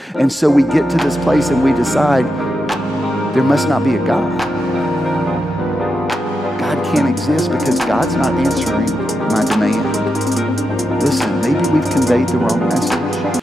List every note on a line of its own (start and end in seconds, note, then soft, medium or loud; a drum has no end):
0.14 1.84 C2 medium
0.14 1.84 G2 medium
0.14 1.84 D#3 medium
0.14 0.24 F3 medium
0.14 1.84 F3 medium
0.14 0.24 C4 medium
0.14 0.25 D4 medium
0.14 1.84 D4 medium
0.14 0.25 D#4 medium
0.14 1.84 A#4 medium
0.14 0.25 A#4 medium
0.47 0.66 F3 medium
0.47 0.66 C4 medium
0.47 0.66 D4 medium
0.47 0.67 D#4 medium
0.47 0.67 C5 medium
0.68 0.97 F3 medium
0.68 0.98 C4 medium
0.68 0.98 D4 medium
0.68 0.98 D#4 medium
0.68 0.98 A#4 medium
0.99 1.30 F3 medium
0.99 1.30 C4 medium
0.99 1.30 D4 medium
0.99 1.30 D#4 medium
0.99 1.31 A#4 medium
0.99 clap loud
1.32 1.61 F3 medium
1.32 1.61 C4 medium
1.32 1.62 D4 medium
1.32 1.62 D#4 medium
1.32 1.62 A#4 medium
1.63 1.82 F3 medium
1.63 1.83 C4 medium
1.63 1.83 D4 medium
1.63 1.83 D#4 medium
1.63 1.83 A#4 medium
1.84 3.54 G#2 medium
1.84 3.54 G3 medium
1.84 1.94 G#3 medium
1.84 1.95 C4 medium
1.84 3.54 C4 medium
1.84 1.95 D#4 medium
1.84 1.95 G4 medium
1.84 5.22 A#4 medium
1.84 1.95 A#4 loud
2.17 2.36 G#3 medium
2.17 2.36 C4 medium
2.17 2.37 D#4 medium
2.17 2.37 G4 medium
2.17 2.37 C5 medium
2.38 2.67 G#3 medium
2.38 2.68 C4 medium
2.38 2.68 D#4 medium
2.38 2.68 G4 medium
2.38 2.68 A#4 medium
2.69 3.00 G#3 medium
2.69 3.00 C4 medium
2.69 3.00 D#4 medium
2.69 3.01 G4 medium
2.69 3.01 A#4 medium
2.69 clap loud
3.02 3.31 G#3 medium
3.02 3.32 C4 medium
3.02 3.32 D#4 medium
3.02 3.32 G4 medium
3.02 3.32 A#4 medium
3.33 3.53 G#3 medium
3.33 3.53 C4 medium
3.33 3.53 D#4 medium
3.33 3.54 G4 medium
3.33 3.54 A#4 medium
3.55 5.24 C2 medium
3.55 8.62 G2 medium
3.55 5.24 D#3 medium
3.55 3.65 F3 medium
3.55 5.24 F3 medium
3.55 3.65 C4 medium
3.55 3.65 D4 medium
3.55 5.24 D4 medium
3.55 3.65 D#4 medium
3.55 3.66 A#4 medium
3.87 4.06 F3 medium
3.87 4.07 C4 medium
3.87 4.07 D4 medium
3.87 4.07 D#4 medium
3.87 4.07 C5 medium
4.09 4.38 F3 medium
4.09 4.38 C4 medium
4.09 4.38 D4 medium
4.09 4.39 D#4 medium
4.09 4.39 A#4 medium
4.40 4.70 F3 medium
4.40 4.70 C4 medium
4.40 4.71 D4 medium
4.40 4.71 D#4 medium
4.40 4.71 A#4 medium
4.40 clap loud
4.73 5.02 F3 medium
4.73 5.02 C4 medium
4.73 5.02 D4 medium
4.73 5.02 D#4 medium
4.73 5.03 A#4 medium
5.04 5.23 F3 medium
5.04 5.23 C4 medium
5.04 5.23 D4 medium
5.04 5.24 D#4 medium
5.04 5.24 A#4 medium
5.25 8.63 F3 medium
5.25 5.35 G3 medium
5.25 5.35 B3 medium
5.25 5.35 D4 medium
5.25 5.36 F4 medium
5.25 6.94 G#4 medium
5.25 5.36 G#4 medium
5.25 6.94 B4 medium
5.58 5.77 G3 medium
5.58 5.77 B3 medium
5.58 5.77 D4 medium
5.58 5.77 F4 medium
5.58 5.78 B4 medium
5.79 6.08 G3 medium
5.79 6.08 B3 medium
5.79 6.09 D4 medium
5.79 6.09 F4 medium
5.79 6.09 G#4 medium
6.10 6.40 G3 medium
6.10 6.41 B3 medium
6.10 6.41 D4 medium
6.10 6.41 F4 medium
6.10 6.41 G#4 medium
6.10 clap loud
6.43 6.72 G3 medium
6.43 6.72 B3 medium
6.43 6.73 D4 medium
6.43 6.73 F4 medium
6.43 6.73 G#4 medium
6.74 6.93 G3 medium
6.74 6.93 B3 medium
6.74 6.94 D4 medium
6.74 6.94 F4 medium
6.74 6.94 G#4 medium
6.95 8.64 C2 medium
6.95 8.64 D#3 medium
6.95 7.05 F3 medium
6.95 7.04 A#3 medium
6.95 7.05 C4 medium
6.95 8.64 D4 medium
6.95 7.06 D4 medium
6.95 7.06 D#4 medium
6.95 12.03 A#4 medium
6.95 7.06 A#4 medium
6.95 closed hi-hat medium
7.07 7.14 C4 medium
7.17 7.25 D4 medium
7.17 closed hi-hat medium
7.28 7.47 F3 medium
7.28 7.47 C4 medium
7.28 7.47 D4 medium
7.28 7.38 D#4 medium
7.28 7.47 D#4 medium
7.28 7.48 C5 medium
7.39 7.49 F4 loud
7.39 closed hi-hat medium
7.49 7.78 F3 medium
7.49 7.79 C4 medium
7.49 7.79 D4 medium
7.49 7.59 D#4 medium
7.49 7.79 D#4 medium
7.49 7.79 A#4 medium
7.60 7.71 D4 medium
7.60 closed hi-hat soft
7.66 closed hi-hat medium
7.71 7.78 C4 loud
7.71 closed hi-hat soft
7.76 closed hi-hat medium
7.80 8.11 F3 medium
7.80 7.89 A#3 medium
7.80 8.11 C4 medium
7.80 8.11 D4 medium
7.80 8.11 D#4 medium
7.80 8.12 A#4 medium
7.80 clap loud
7.80 closed hi-hat medium
7.93 7.99 C4 medium
8.02 8.10 D4 medium
8.02 closed hi-hat medium
8.13 8.42 F3 medium
8.13 8.42 C4 medium
8.13 8.43 D4 medium
8.13 8.23 D#4 medium
8.13 8.43 D#4 medium
8.13 8.43 A#4 medium
8.24 8.35 F4 loud
8.24 closed hi-hat medium
8.35 8.44 D#4 medium
8.44 8.63 F3 medium
8.44 8.64 C4 medium
8.44 8.64 D4 medium
8.44 8.56 D4 medium
8.44 8.64 D#4 medium
8.44 8.64 A#4 medium
8.44 closed hi-hat soft
8.51 closed hi-hat medium
8.57 8.63 C4 loud
8.57 closed hi-hat soft
8.61 8.75 G#3 medium
8.61 closed hi-hat medium
8.66 10.35 G#2 medium
8.66 10.35 G3 medium
8.66 8.74 A#3 medium
8.66 8.76 C4 medium
8.66 10.35 C4 medium
8.66 8.76 D#4 medium
8.66 8.76 G4 medium
8.66 8.76 A#4 loud
8.66 closed hi-hat medium
8.78 8.84 C4 medium
8.87 8.95 D#4 medium
8.87 closed hi-hat medium
8.98 9.17 G#3 medium
8.98 9.17 C4 medium
8.98 9.17 D#4 medium
8.98 9.08 G4 medium
8.98 9.18 G4 medium
8.98 9.18 C5 medium
9.09 9.20 G#4 medium
9.09 closed hi-hat medium
9.19 9.48 G#3 medium
9.19 9.49 C4 medium
9.19 9.49 D#4 medium
9.19 9.30 G4 medium
9.19 9.49 G4 medium
9.19 9.49 A#4 medium
9.30 9.41 D#4 medium
9.30 closed hi-hat soft
9.36 closed hi-hat medium
9.42 9.48 C4 loud
9.42 closed hi-hat soft
9.47 closed hi-hat medium
9.51 9.81 G#3 medium
9.51 9.59 A#3 medium
9.51 9.81 C4 medium
9.51 9.82 D#4 medium
9.51 9.82 G4 medium
9.51 9.82 A#4 medium
9.51 clap loud
9.51 closed hi-hat medium
9.63 9.69 C4 loud
9.73 9.80 D#4 medium
9.73 closed hi-hat medium
9.83 10.12 G#3 medium
9.83 10.13 C4 medium
9.83 10.13 D#4 medium
9.83 9.94 G4 medium
9.83 10.13 G4 medium
9.83 10.13 A#4 medium
9.94 10.05 G#4 loud
9.94 closed hi-hat medium
10.05 10.15 G4 medium
10.15 10.34 G#3 medium
10.15 10.34 C4 medium
10.15 10.26 D#4 medium
10.15 10.34 D#4 medium
10.15 10.35 G4 medium
10.15 10.35 A#4 medium
10.15 closed hi-hat soft
10.21 closed hi-hat medium
10.27 10.33 C4 loud
10.27 closed hi-hat soft
10.32 closed hi-hat medium
10.36 12.05 C2 medium
10.36 13.39 G2 medium
10.36 12.05 D#3 medium
10.36 10.46 F3 medium
10.36 13.39 F3 medium
10.36 10.44 A#3 medium
10.36 10.46 C4 medium
10.36 12.05 D4 medium
10.36 10.46 D4 medium
10.36 10.46 D#4 medium
10.36 10.47 A#4 loud
10.36 closed hi-hat medium
10.48 10.55 C4 medium
10.58 10.65 D4 medium
10.58 closed hi-hat medium
10.68 10.87 F3 medium
10.68 10.87 C4 medium
10.68 10.88 D4 medium
10.68 10.79 D#4 medium
10.68 10.88 D#4 medium
10.68 10.88 C5 medium
10.79 10.90 F4 medium
10.79 closed hi-hat medium
10.89 11.19 F3 medium
10.89 11.19 C4 medium
10.89 11.19 D4 medium
10.89 11.00 D#4 medium
10.89 11.19 D#4 medium
10.89 11.20 A#4 medium
11.00 11.11 D4 medium
11.00 closed hi-hat soft
11.06 closed hi-hat medium
11.12 11.18 C4 loud
11.12 closed hi-hat soft
11.17 11.51 F3 medium
11.17 closed hi-hat medium
11.21 11.29 A#3 medium
11.21 11.51 C4 medium
11.21 11.52 D4 medium
11.21 11.52 D#4 medium
11.21 11.52 A#4 medium
11.21 clap loud
11.21 closed hi-hat medium
11.33 11.40 C4 loud
11.43 11.51 D4 medium
11.43 closed hi-hat medium
11.53 11.83 F3 medium
11.53 11.83 C4 medium
11.53 11.83 D4 medium
11.53 11.64 D#4 medium
11.53 11.83 D#4 medium
11.53 11.84 A#4 medium
11.64 11.75 F4 loud
11.64 closed hi-hat medium
11.76 11.85 D#4 medium
11.84 12.04 F3 medium
11.84 12.04 C4 medium
11.84 11.96 D4 medium
11.84 12.04 D4 medium
11.84 12.04 D#4 medium
11.84 12.05 A#4 medium
11.84 closed hi-hat soft
11.91 closed hi-hat medium
11.97 12.03 C4 loud
11.97 closed hi-hat soft
12.02 12.16 G3 medium
12.02 closed hi-hat medium
12.06 12.16 B3 medium
12.06 12.14 B3 medium
12.06 12.16 D4 medium
12.06 12.16 F4 medium
12.06 13.39 G#4 medium
12.06 12.17 G#4 loud
12.06 13.39 B4 medium
12.06 closed hi-hat medium
12.18 12.25 D4 medium
12.28 12.36 F4 medium
12.28 closed hi-hat medium
12.38 12.57 G3 medium
12.38 12.58 B3 medium
12.38 12.58 D4 medium
12.38 12.58 F4 medium
12.38 12.49 G4 medium
12.38 12.58 B4 medium
12.49 12.60 G#4 medium
12.49 closed hi-hat medium
12.60 12.89 G3 medium
12.60 12.89 B3 medium
12.60 12.89 D4 medium
12.60 12.90 F4 medium
12.60 12.70 G4 medium
12.60 12.90 G#4 medium
12.70 12.81 F4 medium
12.70 closed hi-hat soft
12.76 closed hi-hat medium
12.82 12.89 D4 loud
12.82 closed hi-hat soft
12.87 closed hi-hat medium
12.91 13.21 G3 medium
12.91 13.21 B3 medium
12.91 12.99 B3 medium
12.91 13.22 D4 medium
12.91 13.22 F4 medium
12.91 13.22 G#4 medium
12.91 clap loud
12.91 closed hi-hat medium
13.03 13.10 D4 loud
13.13 13.21 G4 medium
13.13 closed hi-hat medium
13.23 13.39 G3 medium
13.23 13.39 B3 medium
13.23 13.28 D4 loud
13.23 13.39 D4 medium
13.23 13.39 F4 medium
13.23 13.39 G#4 medium
13.34 13.39 B3 loud
13.34 closed hi-hat medium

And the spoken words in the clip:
And so we get to this place and we decide there must not be a God. God can't exist because God's not answering my demand. Listen, maybe we've conveyed the wrong message.